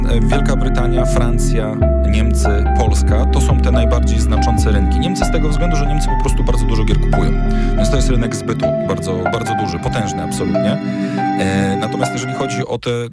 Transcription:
0, 0, Header, 1, 4, 480
1, 0, Start_track
1, 0, Key_signature, 0, "major"
1, 0, Tempo, 425532
1, 124, Time_signature, 4, 2, 24, 8
1, 14247, End_track
2, 0, Start_track
2, 0, Title_t, "Felt piano"
2, 0, Program_c, 0, 0
2, 363, Note_on_c, 0, 77, 74
2, 1041, Note_off_c, 0, 77, 0
2, 1094, Note_on_c, 0, 76, 78
2, 2004, Note_off_c, 0, 76, 0
2, 2051, Note_on_c, 0, 76, 97
2, 2725, Note_off_c, 0, 76, 0
2, 2764, Note_on_c, 0, 77, 76
2, 2992, Note_off_c, 0, 77, 0
2, 2995, Note_on_c, 0, 79, 83
2, 3914, Note_off_c, 0, 79, 0
2, 4211, Note_on_c, 0, 76, 81
2, 4885, Note_off_c, 0, 76, 0
2, 4925, Note_on_c, 0, 79, 85
2, 5839, Note_off_c, 0, 79, 0
2, 5887, Note_on_c, 0, 77, 98
2, 6562, Note_off_c, 0, 77, 0
2, 6603, Note_on_c, 0, 79, 66
2, 6832, Note_off_c, 0, 79, 0
2, 6855, Note_on_c, 0, 81, 73
2, 7764, Note_off_c, 0, 81, 0
2, 8045, Note_on_c, 0, 77, 73
2, 8722, Note_off_c, 0, 77, 0
2, 8770, Note_on_c, 0, 76, 80
2, 9682, Note_off_c, 0, 76, 0
2, 9730, Note_on_c, 0, 76, 103
2, 10404, Note_off_c, 0, 76, 0
2, 10442, Note_on_c, 0, 77, 82
2, 10671, Note_off_c, 0, 77, 0
2, 10674, Note_on_c, 0, 79, 91
2, 11594, Note_off_c, 0, 79, 0
2, 11893, Note_on_c, 0, 76, 87
2, 12565, Note_off_c, 0, 76, 0
2, 12606, Note_on_c, 0, 79, 85
2, 13520, Note_off_c, 0, 79, 0
2, 13568, Note_on_c, 0, 77, 104
2, 14243, Note_off_c, 0, 77, 0
2, 14247, End_track
3, 0, Start_track
3, 0, Title_t, "Ambient pad"
3, 0, Program_c, 1, 92
3, 0, Note_on_c, 1, 50, 78
3, 0, Note_on_c, 1, 57, 74
3, 0, Note_on_c, 1, 60, 74
3, 0, Note_on_c, 1, 65, 85
3, 0, Note_on_c, 1, 67, 86
3, 1998, Note_off_c, 1, 67, 0
3, 2006, Note_off_c, 1, 50, 0
3, 2006, Note_off_c, 1, 57, 0
3, 2006, Note_off_c, 1, 60, 0
3, 2006, Note_off_c, 1, 65, 0
3, 2044, Note_on_c, 1, 48, 80
3, 2044, Note_on_c, 1, 55, 74
3, 2045, Note_on_c, 1, 62, 75
3, 2045, Note_on_c, 1, 67, 88
3, 2046, Note_on_c, 1, 59, 73
3, 5846, Note_off_c, 1, 48, 0
3, 5846, Note_off_c, 1, 55, 0
3, 5846, Note_off_c, 1, 62, 0
3, 5847, Note_off_c, 1, 59, 0
3, 5883, Note_on_c, 1, 57, 74
3, 5885, Note_on_c, 1, 50, 80
3, 5885, Note_on_c, 1, 60, 73
3, 5886, Note_on_c, 1, 65, 87
3, 9680, Note_off_c, 1, 67, 0
3, 9685, Note_off_c, 1, 57, 0
3, 9686, Note_off_c, 1, 50, 0
3, 9686, Note_off_c, 1, 60, 0
3, 9687, Note_off_c, 1, 65, 0
3, 9721, Note_on_c, 1, 59, 75
3, 9722, Note_on_c, 1, 55, 75
3, 9722, Note_on_c, 1, 62, 79
3, 9723, Note_on_c, 1, 48, 82
3, 9724, Note_on_c, 1, 67, 95
3, 13524, Note_off_c, 1, 59, 0
3, 13525, Note_off_c, 1, 48, 0
3, 13525, Note_off_c, 1, 55, 0
3, 13525, Note_off_c, 1, 62, 0
3, 13562, Note_on_c, 1, 50, 82
3, 13564, Note_on_c, 1, 57, 73
3, 13564, Note_on_c, 1, 65, 91
3, 13566, Note_on_c, 1, 60, 75
3, 14247, Note_off_c, 1, 50, 0
3, 14247, Note_off_c, 1, 57, 0
3, 14247, Note_off_c, 1, 60, 0
3, 14247, Note_off_c, 1, 65, 0
3, 14247, Note_off_c, 1, 67, 0
3, 14247, End_track
4, 0, Start_track
4, 0, Title_t, "808-style bass"
4, 0, Program_c, 2, 38
4, 125, Note_on_c, 2, 26, 100
4, 1086, Note_on_c, 2, 29, 93
4, 1103, Note_off_c, 2, 26, 0
4, 1313, Note_off_c, 2, 29, 0
4, 1327, Note_on_c, 2, 26, 95
4, 1787, Note_off_c, 2, 26, 0
4, 2045, Note_on_c, 2, 36, 109
4, 3200, Note_off_c, 2, 36, 0
4, 3243, Note_on_c, 2, 36, 100
4, 3474, Note_off_c, 2, 36, 0
4, 3486, Note_on_c, 2, 36, 101
4, 3946, Note_off_c, 2, 36, 0
4, 3964, Note_on_c, 2, 36, 109
4, 5119, Note_off_c, 2, 36, 0
4, 5166, Note_on_c, 2, 36, 97
4, 5626, Note_off_c, 2, 36, 0
4, 5886, Note_on_c, 2, 26, 109
4, 7040, Note_off_c, 2, 26, 0
4, 7085, Note_on_c, 2, 26, 94
4, 7315, Note_off_c, 2, 26, 0
4, 7326, Note_on_c, 2, 26, 100
4, 7786, Note_off_c, 2, 26, 0
4, 7806, Note_on_c, 2, 26, 104
4, 8767, Note_on_c, 2, 29, 94
4, 8784, Note_off_c, 2, 26, 0
4, 8994, Note_off_c, 2, 29, 0
4, 9006, Note_on_c, 2, 26, 95
4, 9235, Note_off_c, 2, 26, 0
4, 14247, End_track
0, 0, End_of_file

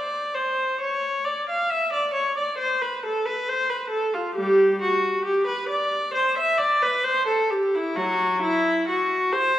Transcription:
0, 0, Header, 1, 2, 480
1, 0, Start_track
1, 0, Tempo, 887574
1, 440, Time_signature, 4, 2, 24, 8
1, 2835, Tempo, 907716
1, 5130, End_track
2, 0, Start_track
2, 0, Title_t, "Viola"
2, 0, Program_c, 0, 41
2, 0, Note_on_c, 0, 74, 68
2, 187, Note_on_c, 0, 72, 65
2, 194, Note_off_c, 0, 74, 0
2, 435, Note_off_c, 0, 72, 0
2, 438, Note_on_c, 0, 73, 74
2, 673, Note_on_c, 0, 74, 69
2, 675, Note_off_c, 0, 73, 0
2, 796, Note_off_c, 0, 74, 0
2, 807, Note_on_c, 0, 77, 64
2, 918, Note_on_c, 0, 76, 73
2, 920, Note_off_c, 0, 77, 0
2, 1038, Note_off_c, 0, 76, 0
2, 1044, Note_on_c, 0, 74, 69
2, 1156, Note_on_c, 0, 73, 72
2, 1159, Note_off_c, 0, 74, 0
2, 1277, Note_off_c, 0, 73, 0
2, 1286, Note_on_c, 0, 74, 65
2, 1396, Note_on_c, 0, 72, 76
2, 1404, Note_off_c, 0, 74, 0
2, 1519, Note_off_c, 0, 72, 0
2, 1523, Note_on_c, 0, 71, 71
2, 1644, Note_off_c, 0, 71, 0
2, 1654, Note_on_c, 0, 69, 72
2, 1760, Note_on_c, 0, 71, 71
2, 1767, Note_off_c, 0, 69, 0
2, 1881, Note_off_c, 0, 71, 0
2, 1884, Note_on_c, 0, 72, 83
2, 1999, Note_on_c, 0, 71, 66
2, 2002, Note_off_c, 0, 72, 0
2, 2108, Note_on_c, 0, 69, 70
2, 2118, Note_off_c, 0, 71, 0
2, 2229, Note_off_c, 0, 69, 0
2, 2239, Note_on_c, 0, 65, 65
2, 2352, Note_on_c, 0, 67, 85
2, 2353, Note_on_c, 0, 55, 64
2, 2356, Note_off_c, 0, 65, 0
2, 2575, Note_off_c, 0, 55, 0
2, 2587, Note_off_c, 0, 67, 0
2, 2605, Note_on_c, 0, 66, 76
2, 2837, Note_off_c, 0, 66, 0
2, 2839, Note_on_c, 0, 67, 76
2, 2953, Note_on_c, 0, 71, 79
2, 2954, Note_off_c, 0, 67, 0
2, 3070, Note_off_c, 0, 71, 0
2, 3071, Note_on_c, 0, 74, 81
2, 3305, Note_off_c, 0, 74, 0
2, 3308, Note_on_c, 0, 72, 80
2, 3427, Note_off_c, 0, 72, 0
2, 3436, Note_on_c, 0, 76, 82
2, 3542, Note_on_c, 0, 74, 82
2, 3551, Note_off_c, 0, 76, 0
2, 3666, Note_off_c, 0, 74, 0
2, 3670, Note_on_c, 0, 71, 76
2, 3785, Note_on_c, 0, 72, 84
2, 3789, Note_off_c, 0, 71, 0
2, 3906, Note_off_c, 0, 72, 0
2, 3907, Note_on_c, 0, 69, 75
2, 4024, Note_off_c, 0, 69, 0
2, 4030, Note_on_c, 0, 67, 65
2, 4149, Note_off_c, 0, 67, 0
2, 4160, Note_on_c, 0, 64, 73
2, 4271, Note_on_c, 0, 66, 86
2, 4274, Note_off_c, 0, 64, 0
2, 4274, Note_on_c, 0, 54, 71
2, 4496, Note_off_c, 0, 54, 0
2, 4511, Note_off_c, 0, 66, 0
2, 4516, Note_on_c, 0, 64, 83
2, 4749, Note_off_c, 0, 64, 0
2, 4758, Note_on_c, 0, 66, 80
2, 4992, Note_off_c, 0, 66, 0
2, 4997, Note_on_c, 0, 72, 86
2, 5130, Note_off_c, 0, 72, 0
2, 5130, End_track
0, 0, End_of_file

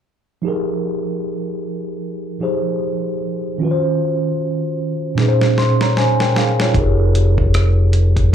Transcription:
0, 0, Header, 1, 4, 480
1, 0, Start_track
1, 0, Key_signature, -4, "minor"
1, 0, Tempo, 789474
1, 261, Time_signature, 4, 2, 24, 8
1, 5076, End_track
2, 0, Start_track
2, 0, Title_t, "Tine electric piano"
2, 0, Program_c, 0, 4
2, 254, Note_on_c, 0, 53, 52
2, 262, Note_on_c, 0, 63, 50
2, 272, Note_on_c, 0, 67, 48
2, 284, Note_on_c, 0, 68, 47
2, 294, Note_on_c, 0, 70, 56
2, 379, Control_c, 0, 64, 127
2, 1434, Note_off_c, 0, 53, 0
2, 1438, Note_off_c, 0, 63, 0
2, 1443, Note_off_c, 0, 67, 0
2, 1449, Note_off_c, 0, 68, 0
2, 1454, Note_off_c, 0, 70, 0
2, 1459, Note_on_c, 0, 53, 45
2, 1464, Note_on_c, 0, 63, 40
2, 1469, Note_on_c, 0, 67, 41
2, 1474, Note_on_c, 0, 68, 40
2, 1478, Note_on_c, 0, 72, 47
2, 2178, Note_on_c, 0, 51, 57
2, 2180, Note_off_c, 0, 53, 0
2, 2183, Note_off_c, 0, 63, 0
2, 2185, Note_off_c, 0, 67, 0
2, 2185, Note_on_c, 0, 61, 47
2, 2188, Note_off_c, 0, 68, 0
2, 2189, Control_c, 0, 64, 0
2, 2190, Note_off_c, 0, 72, 0
2, 2197, Note_on_c, 0, 65, 47
2, 2207, Note_on_c, 0, 66, 49
2, 2217, Note_on_c, 0, 71, 46
2, 2246, Note_off_c, 0, 71, 0
2, 2257, Note_on_c, 0, 72, 61
2, 2289, Control_c, 0, 64, 127
2, 3120, Note_off_c, 0, 51, 0
2, 3124, Note_off_c, 0, 61, 0
2, 3130, Note_off_c, 0, 65, 0
2, 3131, Note_on_c, 0, 46, 64
2, 3135, Note_off_c, 0, 66, 0
2, 3140, Note_on_c, 0, 61, 60
2, 3150, Control_c, 0, 64, 0
2, 3152, Note_on_c, 0, 63, 57
2, 3161, Note_off_c, 0, 72, 0
2, 3162, Note_on_c, 0, 68, 55
2, 3172, Note_on_c, 0, 71, 55
2, 3204, Note_off_c, 0, 71, 0
2, 3212, Note_on_c, 0, 72, 72
2, 3247, Control_c, 0, 64, 127
2, 3387, Note_off_c, 0, 68, 0
2, 3394, Note_on_c, 0, 84, 57
2, 3413, Note_off_c, 0, 72, 0
2, 3521, Note_off_c, 0, 84, 0
2, 3537, Note_on_c, 0, 82, 53
2, 3542, Note_on_c, 0, 73, 45
2, 3624, Note_off_c, 0, 82, 0
2, 3626, Note_off_c, 0, 73, 0
2, 3635, Note_on_c, 0, 80, 59
2, 3638, Note_on_c, 0, 72, 47
2, 3766, Note_off_c, 0, 72, 0
2, 3777, Note_on_c, 0, 79, 54
2, 3780, Note_on_c, 0, 70, 45
2, 3852, Note_off_c, 0, 80, 0
2, 3863, Note_off_c, 0, 79, 0
2, 3864, Note_off_c, 0, 70, 0
2, 3879, Note_on_c, 0, 77, 56
2, 3883, Note_on_c, 0, 68, 45
2, 4007, Note_off_c, 0, 77, 0
2, 4009, Note_off_c, 0, 68, 0
2, 4022, Note_on_c, 0, 73, 53
2, 4025, Note_on_c, 0, 65, 45
2, 4077, Note_off_c, 0, 46, 0
2, 4082, Note_off_c, 0, 61, 0
2, 4088, Note_off_c, 0, 63, 0
2, 4095, Note_on_c, 0, 63, 60
2, 4108, Note_on_c, 0, 67, 51
2, 4109, Control_c, 0, 64, 0
2, 4122, Note_on_c, 0, 68, 54
2, 4137, Note_on_c, 0, 70, 61
2, 4231, Control_c, 0, 64, 127
2, 4242, Note_off_c, 0, 73, 0
2, 4243, Note_off_c, 0, 65, 0
2, 5076, Note_off_c, 0, 63, 0
2, 5076, Note_off_c, 0, 67, 0
2, 5076, Note_off_c, 0, 68, 0
2, 5076, Note_off_c, 0, 70, 0
2, 5076, End_track
3, 0, Start_track
3, 0, Title_t, "Fingered electric bass"
3, 0, Program_c, 1, 33
3, 4105, Note_on_c, 1, 29, 64
3, 5076, Note_off_c, 1, 29, 0
3, 5076, End_track
4, 0, Start_track
4, 0, Title_t, "Drums"
4, 3148, Note_on_c, 9, 38, 48
4, 3209, Note_off_c, 9, 38, 0
4, 3292, Note_on_c, 9, 38, 44
4, 3353, Note_off_c, 9, 38, 0
4, 3392, Note_on_c, 9, 38, 54
4, 3452, Note_off_c, 9, 38, 0
4, 3532, Note_on_c, 9, 38, 51
4, 3592, Note_off_c, 9, 38, 0
4, 3630, Note_on_c, 9, 38, 67
4, 3691, Note_off_c, 9, 38, 0
4, 3771, Note_on_c, 9, 38, 58
4, 3832, Note_off_c, 9, 38, 0
4, 3869, Note_on_c, 9, 38, 84
4, 3930, Note_off_c, 9, 38, 0
4, 4011, Note_on_c, 9, 38, 70
4, 4072, Note_off_c, 9, 38, 0
4, 4101, Note_on_c, 9, 36, 89
4, 4103, Note_on_c, 9, 42, 52
4, 4162, Note_off_c, 9, 36, 0
4, 4164, Note_off_c, 9, 42, 0
4, 4348, Note_on_c, 9, 42, 51
4, 4408, Note_off_c, 9, 42, 0
4, 4487, Note_on_c, 9, 36, 77
4, 4548, Note_off_c, 9, 36, 0
4, 4585, Note_on_c, 9, 42, 70
4, 4589, Note_on_c, 9, 37, 91
4, 4646, Note_off_c, 9, 42, 0
4, 4650, Note_off_c, 9, 37, 0
4, 4822, Note_on_c, 9, 42, 50
4, 4883, Note_off_c, 9, 42, 0
4, 4965, Note_on_c, 9, 36, 73
4, 4966, Note_on_c, 9, 42, 43
4, 5025, Note_off_c, 9, 36, 0
4, 5026, Note_off_c, 9, 42, 0
4, 5076, End_track
0, 0, End_of_file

